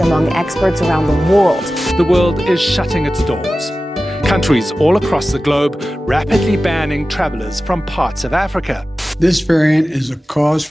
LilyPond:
<<
  \new Staff \with { instrumentName = "Nylon-string guitar" } { \time 4/4 \key g \major \tempo 4 = 114 b'8 c''8 b'8 a'2 a'8~ | a'8 b'4 a'4 e''4 d''8 | b'8 a'4 g'2 r8 | g'1~ |
g'1 | }
  \new Staff \with { instrumentName = "Grand piano" } { \time 4/4 \key g \major <c' e' g' b'>2 <c' e' fis' b'>2 | <d' fis' a' b'>1 | <d' a' b' fis''>2~ <d' a' b' fis''>8 <d' a' b' fis''>4. | <d' a' b' fis''>1~ |
<d' a' b' fis''>1 | }
  \new Staff \with { instrumentName = "Flute section" } { \time 4/4 \key g \major g'2 a'2 | fis'1~ | fis'2.~ fis'8 r8 | d'1~ |
d'1 | }
  \new Staff \with { instrumentName = "Nylon-string guitar" } { \time 4/4 \key g \major << { <c' g' b'>4 r8 <c' fis' b'>4. <c' fis' b'>4 | <b fis' a'>4. r8 <b fis' a'>2 | <b fis' a'>4. <b a'>4. <b fis' a'>8 r8 | <g b a'>1~ |
<g b a'>1 | } \\ { a2 d2 | g2 d2 | g2 d2 | r1 |
r1 | } >> }
  \new Staff \with { instrumentName = "Upright bass" } { \clef bass \time 4/4 \key g \major a,,8 r8 a,,4 d,8 r4 d,8 | g,,8 r8 g,,4 d,8 r4 g,,8 | g,,8 r8 g,,4 d,8 r4 g,,8 | g,,1~ |
g,,1 | }
  \new DrumStaff \with { instrumentName = "Drums" } \drummode { \time 4/4 <hh bd ss>8 hh8 hh8 <hh bd ss>8 <hh bd>8 hh8 <hh ss>8 <hh bd>8 | <hh bd ss>8 hh8 hh8 <hh bd>8 <hh bd ss>8 hh8 hh8 <hh bd>8 | <hh bd ss>8 hh8 hh8 <hh bd ss>8 <hh bd>8 hh8 <hh ss>8 <hh bd>8 | <cymc bd sn>4 r4 r4 r4 |
r4 r4 r4 r4 | }
>>